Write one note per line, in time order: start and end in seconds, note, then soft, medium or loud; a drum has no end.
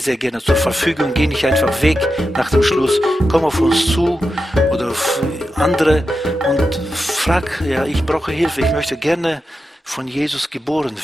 0.48 0.97 C#5 medium
0.48 bombo rim soft
0.48 bombo low medium
0.48 cowbell medium
0.48 djembe slap soft
0.48 low conga medium
0.48 djembe bass medium
0.65 high conga medium
0.82 cowbell medium
0.82 djembe slap medium
1.00 1.45 B4 medium
1.00 bombo rim medium
1.00 cowbell medium
1.00 djembe slap soft
1.16 bombo rim soft
1.16 bombo low loud
1.16 djembe tone medium
1.16 low conga medium
1.34 cowbell medium
1.34 djembe slap medium
1.44 1.51 E5 medium
1.50 1.95 C#5 medium
1.50 bombo rim soft
1.50 high conga soft
1.50 djembe bass medium
1.66 bombo rim medium
1.66 cowbell soft
1.66 high conga medium
1.66 djembe tone soft
1.83 bombo low medium
1.83 djembe slap medium
1.83 high conga soft
1.83 low conga medium
1.96 2.02 C#5 medium
2.01 2.55 B4 medium
2.01 bombo rim soft
2.01 cowbell soft
2.18 bombo rim soft
2.18 cowbell soft
2.18 djembe tone medium
2.18 high conga medium
2.35 bombo rim medium
2.35 djembe slap medium
2.52 2.71 G#4 medium
2.52 bombo rim soft
2.52 bombo low loud
2.52 cowbell medium
2.52 djembe slap soft
2.52 djembe bass medium
2.52 low conga medium
2.70 2.88 F#4 medium
2.70 djembe tone soft
2.70 high conga medium
2.86 3.05 G#4 medium
2.86 cowbell soft
2.86 djembe slap medium
3.03 3.57 F#4 medium
3.03 bombo rim medium
3.03 cowbell soft
3.20 bombo rim soft
3.20 bombo low loud
3.20 djembe tone medium
3.20 high conga medium
3.20 low conga medium
3.37 cowbell medium
3.37 djembe slap soft
3.54 4.36 E4 medium
3.54 bombo rim soft
3.54 high conga soft
3.54 djembe bass medium
3.71 bombo rim medium
3.71 cowbell soft
3.71 djembe tone medium
3.71 high conga medium
3.87 bombo low loud
3.87 djembe slap medium
3.87 high conga soft
3.87 low conga medium
4.05 bombo rim soft
4.05 cowbell medium
4.21 bombo rim soft
4.21 cowbell soft
4.21 djembe tone medium
4.21 high conga medium
4.38 bombo rim medium
4.38 djembe slap soft
4.54 4.97 C#5 loud
4.54 bombo rim soft
4.54 bombo low medium
4.54 cowbell medium
4.54 djembe slap soft
4.54 djembe bass medium
4.54 low conga medium
4.72 high conga soft
4.72 djembe tone medium
4.90 cowbell soft
4.90 djembe slap medium
5.01 5.07 C#5 medium
5.05 5.55 B4 medium
5.05 bombo rim medium
5.05 cowbell soft
5.05 djembe slap soft
5.22 bombo rim soft
5.22 high conga medium
5.22 djembe tone medium
5.22 low conga medium
5.41 cowbell soft
5.41 djembe slap soft
5.56 bombo rim soft
5.56 high conga soft
5.56 djembe bass medium
5.60 6.11 C#5 medium
5.74 bombo rim medium
5.74 cowbell soft
5.74 djembe tone soft
5.90 bombo low medium
5.90 djembe slap medium
5.90 high conga soft
5.90 low conga medium
6.07 6.17 B4 medium
6.07 bombo rim soft
6.07 cowbell soft
6.24 6.43 B4 medium
6.24 bombo rim soft
6.24 cowbell soft
6.24 djembe tone medium
6.24 high conga medium
6.41 6.51 C#5 medium
6.41 bombo rim medium
6.41 djembe slap medium
6.58 bombo rim soft
6.58 bombo low medium
6.58 cowbell medium
6.58 high conga soft
6.58 djembe bass medium
6.58 low conga medium
6.62 8.26 B4 medium
6.75 bombo rim soft
6.75 djembe tone medium
6.75 high conga medium
6.92 bombo rim soft
6.92 djembe slap medium
7.09 bombo rim medium
7.09 cowbell soft
7.26 bombo low medium
7.26 djembe tone medium
7.26 high conga medium
7.26 low conga medium
7.43 cowbell soft
7.43 djembe slap medium
7.60 djembe bass medium
7.77 bombo rim medium
7.77 cowbell soft
7.77 high conga soft
7.77 djembe tone medium
7.94 bombo low medium
7.94 djembe slap medium
7.94 low conga medium
8.11 cowbell medium
8.28 cowbell soft
8.28 djembe tone medium
8.45 bombo rim medium
8.45 djembe slap medium
8.45 high conga soft
8.61 8.78 E5 medium
8.61 bombo low medium
8.61 cowbell medium
8.61 low conga medium
8.61 djembe bass medium